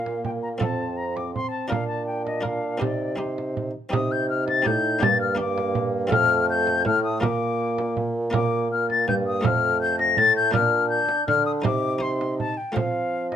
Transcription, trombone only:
0.00 0.63 A#3 medium
0.61 1.35 C4 medium
1.36 1.73 C4 medium
1.72 2.44 D4 medium
2.45 2.84 D4 medium
2.82 3.19 D#4 medium
3.20 3.74 D#4 soft
3.93 4.63 D#4 medium
4.67 5.05 D#4 medium
5.03 5.40 A#3 medium
5.40 6.14 A#3 medium
6.13 6.85 A3 medium
6.86 7.22 A3 medium
7.23 8.13 A#3 medium
8.35 8.69 A#3 medium
8.71 9.46 A#3 medium
9.45 10.18 A3 medium
10.19 10.57 A3 medium
10.56 11.27 D4 medium
11.28 11.67 D4 medium
11.65 12.01 D#4 medium
12.01 12.56 D#4 medium
12.77 13.36 C4 medium

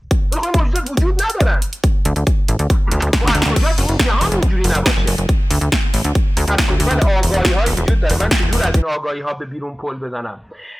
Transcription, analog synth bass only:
2.05 2.13 D2 medium
2.16 2.24 D2 medium
2.48 2.56 A1 medium
2.59 2.67 D2 medium
2.91 3.00 D2 medium
3.02 3.10 D2 medium
3.24 3.32 D2 medium
3.35 3.43 D2 loud
3.45 3.53 D2 medium
3.78 3.86 F#1 medium
3.89 3.97 F#1 medium
4.21 4.29 E1 medium
4.32 4.40 F#1 medium
4.64 4.72 F#1 medium
4.75 4.83 F#1 medium
4.97 5.05 F#1 medium
5.07 5.15 F#1 loud
5.18 5.26 F#1 medium
5.50 5.59 D2 loud
5.61 5.69 D2 medium
5.94 6.02 A1 medium
6.04 6.12 D2 medium
6.37 6.45 D2 loud
6.48 6.56 D2 medium
6.69 6.77 D2 medium
6.80 6.88 D2 medium
6.91 6.99 D2 medium
7.23 7.31 E1 medium
7.34 7.42 E1 medium
7.66 7.74 D1 medium
7.77 7.85 E1 medium
8.10 8.18 E1 medium
8.21 8.28 E1 medium
8.42 8.50 E1 medium
8.53 8.61 E1 medium
8.64 8.72 E1 medium

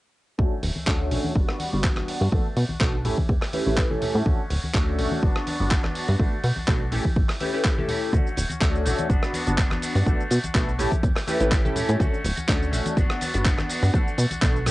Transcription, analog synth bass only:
0.39 0.47 D2 loud
0.63 0.71 D1 medium
0.76 0.85 D2 soft
0.87 1.13 D2 loud
1.11 1.20 A1 medium
1.36 1.44 G1 medium
1.73 2.02 G1 medium
2.21 2.29 G2 medium
2.32 2.41 B1 loud
2.57 2.65 B2 medium
2.70 2.79 B1 soft
2.81 3.07 B1 loud
3.05 3.13 A1 loud
3.29 3.37 E2 medium
3.67 3.96 A1 medium
4.02 4.12 A2 soft
4.15 4.22 A2 medium
4.26 4.34 D2 loud
4.50 4.58 D1 medium
4.74 5.00 D2 loud
4.99 5.07 A1 loud
5.23 5.31 G1 medium
5.60 5.90 G1 medium
6.09 6.16 G2 medium
6.20 6.28 B1 loud
6.44 6.52 B2 medium
6.57 6.66 B1 soft
6.68 6.94 B1 loud
6.92 7.00 A1 loud
7.16 7.24 A1 medium
8.13 8.21 D2 loud
8.37 8.45 D1 loud
8.51 8.59 D2 soft
8.61 8.87 D2 loud
8.86 8.94 A1 loud
9.10 9.18 G1 medium
9.47 9.77 G1 medium
9.95 10.03 G2 medium
10.06 10.15 B1 loud
10.31 10.39 B2 loud
10.44 10.53 B1 soft
10.55 10.81 B1 loud
10.79 10.87 A1 loud
11.03 11.11 E2 medium
11.41 11.70 A1 medium
11.76 11.86 A2 soft
11.89 11.97 A2 medium
12.00 12.08 D2 loud
12.25 12.33 D1 loud
12.38 12.46 D2 soft
12.49 12.74 D2 loud
12.73 12.81 A1 loud
12.97 13.05 G1 medium
13.34 13.64 G1 medium
13.83 13.90 G2 medium
13.94 14.02 B1 loud
14.18 14.26 B2 medium
14.31 14.40 B1 soft
14.42 14.68 B1 loud
14.66 14.71 A1 loud

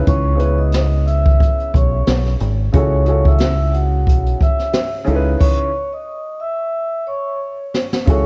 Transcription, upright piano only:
0.00 0.34 C#3 medium
0.00 0.35 C#4 medium
0.00 0.36 D#4 medium
0.00 0.36 E4 medium
0.00 0.38 B4 loud
0.35 1.62 C#3 medium
0.35 1.63 B3 medium
0.35 1.63 C#4 medium
0.35 1.64 E4 medium
0.40 1.64 B4 medium
2.72 3.04 C#3 medium
2.72 3.05 C#4 medium
2.72 3.05 E4 medium
2.72 3.06 F#4 medium
2.72 3.06 G#4 medium
2.77 3.06 A4 medium
3.05 4.31 C#3 medium
3.05 4.31 C#4 medium
3.05 4.31 E4 medium
3.05 4.32 F#4 medium
3.05 4.32 G#4 medium
3.10 4.33 A4 medium
5.04 5.68 C#3 medium
5.04 5.68 C#4 medium
5.04 5.69 D#4 medium
5.04 5.70 E4 medium
5.09 5.15 A4 medium
5.15 5.73 B4 medium
8.06 8.26 C#3 medium
8.06 8.26 C#4 medium
8.06 8.26 E4 medium
8.06 8.26 F#4 medium
8.06 8.26 G#4 medium
8.10 8.26 A4 medium

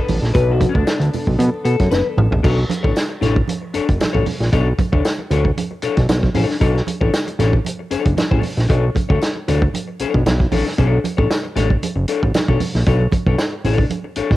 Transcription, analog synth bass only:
0.09 0.20 A1 medium
0.22 0.32 A#1 medium
0.35 0.67 B1 loud
0.75 0.85 D2 medium
1.00 1.10 D2 medium
1.27 1.37 B1 medium
1.39 1.50 B2 loud
1.65 1.76 B2 loud
1.80 1.90 F#2 medium
1.91 2.03 F#1 loud
2.17 2.28 A1 medium
2.31 2.41 A#1 medium
2.44 2.65 B1 loud
2.84 2.94 A1 medium
3.22 3.43 A1 medium
3.74 3.80 F#1 soft
3.89 3.98 F#1 medium
4.01 4.06 A1 medium
4.14 4.24 A1 loud
4.40 4.50 A#1 medium
4.53 4.73 B1 loud
4.93 5.03 D2 medium
5.31 5.51 D2 medium
5.83 5.89 B1 soft
5.97 6.07 B1 loud
6.09 6.30 B1 loud
6.35 6.46 A1 medium
6.61 6.82 B1 loud
7.01 7.11 A1 medium
7.39 7.60 A1 loud
7.91 7.97 F#1 soft
8.06 8.15 F#1 medium
8.18 8.23 A1 soft
8.31 8.41 A1 medium
8.57 8.67 A#1 medium
8.70 8.90 B1 loud
9.10 9.20 D2 loud
9.48 9.69 D2 medium
10.00 10.05 B1 medium
10.14 10.24 B1 loud
10.26 10.47 B1 loud
10.53 10.63 A1 medium
10.78 10.99 B1 loud
11.18 11.28 A1 loud
11.56 11.77 A1 loud
11.96 12.06 F#1 medium
12.23 12.32 A1 medium
12.34 12.40 B1 medium
12.48 12.58 B1 medium
12.75 12.84 A#1 medium
12.87 13.07 B1 loud
13.26 13.36 B1 medium
13.64 13.85 A1 medium
14.17 14.22 A1 soft
14.31 14.36 A1 medium

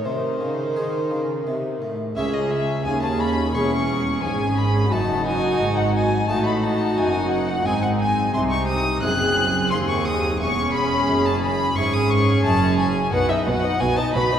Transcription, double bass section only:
2.16 2.81 C#2 medium
2.85 3.53 D#2 medium
3.54 4.23 E1 medium
4.23 4.92 G#1 medium
4.92 5.59 F#1 medium
5.60 6.28 G#1 medium
6.29 6.96 A1 medium
6.97 7.64 F#1 medium
7.65 8.32 G#1 medium
8.33 9.01 C2 medium
9.02 9.71 F#1 medium
9.71 10.39 D#2 medium
10.39 11.07 E1 medium
11.08 11.75 F#1 medium
11.75 12.43 G#1 medium
12.44 13.11 F#1 medium
13.13 13.21 B1 medium
13.47 13.55 B1 medium
13.80 13.88 B1 medium
14.14 14.22 B1 medium

